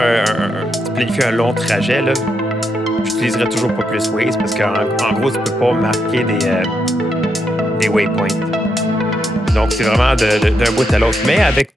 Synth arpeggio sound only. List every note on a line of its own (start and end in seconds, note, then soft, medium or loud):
0.03 0.12 E5 medium
0.50 0.56 E5 medium
0.62 0.71 A4 loud
0.74 0.82 E5 medium
0.86 0.89 B4 medium
0.97 1.03 E5 loud
1.21 1.30 E5 loud
1.45 1.48 B4 medium
1.56 1.62 B4 medium
2.15 2.21 A4 loud
2.27 2.36 A4 medium
2.39 2.45 C5 medium
2.51 2.57 E5 medium
2.63 2.71 E5 medium
2.75 2.80 A4 medium
2.86 2.90 C6 loud
3.22 3.30 A4 medium
3.34 3.39 E5 medium
3.46 3.54 A4 loud
3.57 3.66 E5 medium
3.69 3.73 C5 medium
3.81 3.90 E5 medium
4.28 4.34 E5 medium
4.40 4.49 A4 medium
4.52 4.60 E5 medium
4.64 4.67 C5 medium
4.75 4.81 E5 loud
4.99 5.08 E5 loud
5.23 5.26 C5 medium
5.35 5.40 B4 medium
5.93 5.99 A4 medium
6.05 6.14 A4 medium
6.17 6.23 B4 medium
6.29 6.35 E5 medium
6.41 6.49 E5 medium
6.53 6.58 A4 medium
6.64 6.68 B5 loud
7.00 7.08 A4 medium
7.12 7.17 E5 medium
7.23 7.32 A4 loud
7.35 7.44 E5 medium
7.47 7.51 B4 medium
7.59 7.68 E5 medium
8.06 8.12 E5 medium
8.18 8.27 A4 medium
8.30 8.38 E5 medium
8.42 8.45 B4 medium
8.53 8.59 E5 loud
8.77 8.86 E5 loud
9.00 9.04 B4 medium
9.12 9.18 B4 medium
9.71 9.77 A4 loud
9.83 9.92 A4 medium
9.95 10.01 C5 loud
10.07 10.13 E5 medium
10.18 10.27 E5 medium
10.30 10.36 A4 medium
10.42 10.46 C6 loud
10.78 10.86 A4 medium
10.89 10.95 E5 medium
11.01 11.10 A4 loud
11.13 11.22 E5 medium
11.25 11.28 C5 medium
11.37 11.45 E5 medium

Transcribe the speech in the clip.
un, un- tu planifies un long trajet, là, j'utiliserais toujours pas plus Waze parce qu'en en gros, tu peux pas marquer des, euh, des waypoints. Donc, c'est vraiment d'un bout à l'autre. Mais avec